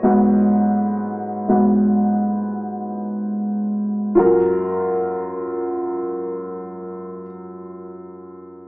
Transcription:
X:1
M:4/4
L:1/8
Q:1/4=53
K:F#
V:1 name="Upright piano"
d6 z2 | [EFA]8 |]
V:2 name="Upright piano" clef=bass
[G,,F,B,]3 [G,,F,B,] z4 | F,,8 |]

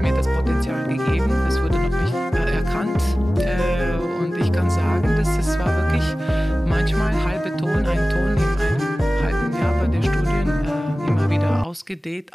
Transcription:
X:1
M:4/4
L:1/16
Q:1/4=144
K:Fdor
V:1 name="Flute"
c2 B2 G2 E3 G2 B G4 | F2 G2 F2 A3 F2 F4- F | d2 c2 A2 F3 A2 c F4 | A2 F2 E2 G3 E2 E4- E |
A2 G2 F2 E3 A2 c A4 | G2 A2 G2 B3 G2 F4- F | G2 F2 E2 D3 F2 G D4 |]
V:2 name="Felt piano"
[C,G,C]4 B,2 C2 C,2 G,2 C2 G,2 | F,4 C2 F2 F,2 A,2 F2 A,2 | F,4 C2 F2 F,2 A,2 F2 A,2 | E,4 E2 e2 E,2 C2 e2 C2 |
E,4 E2 e2 E,2 C2 e2 C2 | D,4 D2 d2 D,2 B,2 d2 B,2 | D,4 D2 d2 D,2 B,2 d2 B,2 |]
V:3 name="808-style bass" clef=bass
C,,6 z4 C,,6 | F,,,3 C, z2 F,,,4 z2 C,,3 A,, | F,,,4 E,,,2 z4 F,,6 | A,,,6 E,,3 C,, z2 A,,,2 C,, A,,, |
A,,,6 z4 A,,,6 | G,,,3 D, z2 G,,,4 z2 D,,3 B,, | G,,,4 F,,,2 z4 G,,6 |]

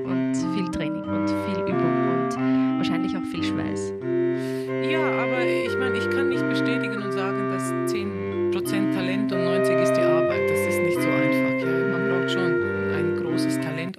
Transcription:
X:1
M:7/8
L:1/8
Q:1/4=91
K:Cm
V:1 name="Clarinet"
z F, G, G,2 B,2 | C4 z3 | c3 B2 B2 | G4 z3 |
e3 c2 c2 | B6 z |]
V:2 name="Vibraphone"
C E2 E G F G | C E2 E G F G | G2 F G F E C | G2 F G F E C |
G2 F G F E C | G2 F G F E C |]
V:3 name="Cello" clef=bass
C, z2 G,,2 C,2 | C, z2 G,,2 C,2 | C,3 G,,2 C,2 | C,3 G,,2 C,2 |
C,3 G,,2 C,2 | C,3 G,,2 C,2 |]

